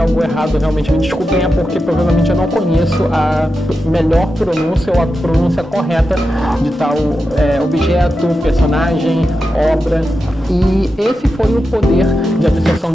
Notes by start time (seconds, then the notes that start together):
Already playing: F#1 A3 G#4 A4
0.07 F#3 A3 B3 B4, muted clean electric guitar stroke, closed hi-hat
0.29 B3, closed hi-hat
0.46 G1, muted clean electric guitar stroke, cross-stick, closed hi-hat
0.71 closed hi-hat
0.88 B1 C#4 D4 C#5, kick, closed hi-hat
1.12 B3, closed hi-hat
1.28 A1 D4 G4 D5, closed hi-hat
1.32 cross-stick
1.52 kick, closed hi-hat
1.69 E4 E5, muted clean electric guitar stroke, closed hi-hat
1.91 D2 F#4, closed hi-hat
2.09 G1 D4 D5, kick, closed hi-hat
2.34 closed hi-hat
2.50 F#3 A3 B3, closed hi-hat
2.74 G1, kick, closed hi-hat
2.90 B3 B4, cross-stick, closed hi-hat
3.13 F#4, closed hi-hat
3.32 muted clean electric guitar stroke, closed hi-hat
3.54 D4, cross-stick, closed hi-hat
3.71 cross-stick, closed hi-hat
3.95 closed hi-hat
4.13 A1 D4, kick, closed hi-hat
4.36 closed hi-hat
4.53 closed hi-hat
4.57 cross-stick
4.76 kick, closed hi-hat
4.93 A#1 D3 A#3 C4 A4, kick, closed hi-hat
5.16 closed hi-hat
5.34 C4, kick, closed hi-hat
5.59 closed hi-hat
5.75 A#3, closed hi-hat
5.99 A#1, kick, closed hi-hat
6.15 A#3 A#4, cross-stick, closed hi-hat
6.38 D4, closed hi-hat
6.56 C4 C5, muted clean electric guitar stroke, closed hi-hat
6.79 C4, cross-stick, closed hi-hat
6.96 A1, muted clean electric guitar stroke, closed hi-hat
7.20 closed hi-hat
7.36 A#1 D4 D5, kick, closed hi-hat
7.61 C4, closed hi-hat
7.77 D2 G4, closed hi-hat
7.81 cross-stick
8.01 kick, closed hi-hat
8.17 E4 E5, muted clean electric guitar stroke, closed hi-hat
8.41 F1 F4, closed hi-hat
8.57 A#1 D3 A3 C4 D4 F4 F5, kick, closed hi-hat
8.84 closed hi-hat
9.00 C4, closed hi-hat
9.23 A1, kick, closed hi-hat
9.41 cross-stick, closed hi-hat
9.62 F4, closed hi-hat
9.81 muted clean electric guitar stroke, closed hi-hat
10.03 D4, cross-stick, closed hi-hat
10.21 cross-stick, closed hi-hat
10.44 closed hi-hat
10.62 A1 F4, kick, closed hi-hat
10.85 closed hi-hat
11.02 closed hi-hat
11.06 cross-stick
11.25 kick, closed hi-hat
11.43 C2 C4, kick, closed hi-hat
11.65 closed hi-hat
11.82 F1 F3 A3 C4 E4 G4 E5 G5 A5, kick, closed hi-hat
12.08 closed hi-hat
12.24 A3, closed hi-hat
12.48 E1, kick, closed hi-hat
12.65 finger snap, snare, closed hi-hat